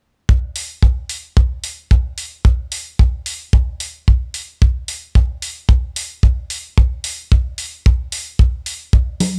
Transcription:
0.29 kick
0.56 open hi-hat
0.83 kick
1.09 open hi-hat
1.37 kick
1.64 open hi-hat
1.91 kick
2.18 open hi-hat
2.45 kick
2.72 open hi-hat
2.99 kick
3.26 open hi-hat
3.53 kick
3.80 open hi-hat
4.08 kick
4.34 open hi-hat
4.62 kick
4.88 open hi-hat
5.15 kick
5.42 open hi-hat
5.69 kick
5.96 open hi-hat
6.23 kick
6.50 open hi-hat
6.78 kick
7.04 open hi-hat
7.32 kick
7.58 open hi-hat
7.86 kick
8.12 open hi-hat
8.39 kick
8.66 open hi-hat
8.93 kick
9.20 open hi-hat, high conga

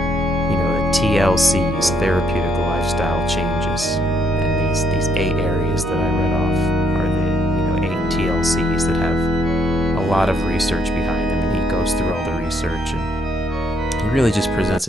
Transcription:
Already playing: E1 E2 G#3 C#4 G#4 C#5
1.72 F1 F2 F3 A#3 G#4 D5
3.80 G1 G2 D#3 A#3 D#4 D#5
5.83 F#1 F#2 D#3 A#3 D#4 F#4
6.86 A#4
7.88 E1 E2 G#3 B3 E4 B4
9.45 C#5
9.98 D#1 D#2 G#3 B3 D#4 D#5
12.15 D#1 D#2 A#3 D#4 G5
12.42 E5
12.69 G5
12.97 E5
13.24 D#5
13.51 C#5
13.78 B4
14.04 A#4
14.32 G#1 G#2 G#3 B3 D#4 G#4

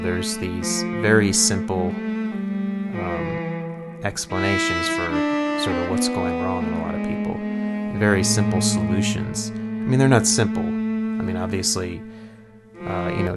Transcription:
Already playing: A3
0.62 F3
1.06 G3
1.27 A3
1.71 G3
1.90 A3
2.32 G3
2.95 F3
3.14 E3
4.33 E4
5.13 D4
5.72 C4
5.92 B3
6.61 A3
6.83 G#3
7.37 G#3
7.96 A2 G#3
9.20 A3
12.78 F3

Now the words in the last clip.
there's these very simple um, explanations for sort of what's going wrong in a lot of people, and very simple solutions. I mean, they're not simple. I mean, obviously, uh, you know,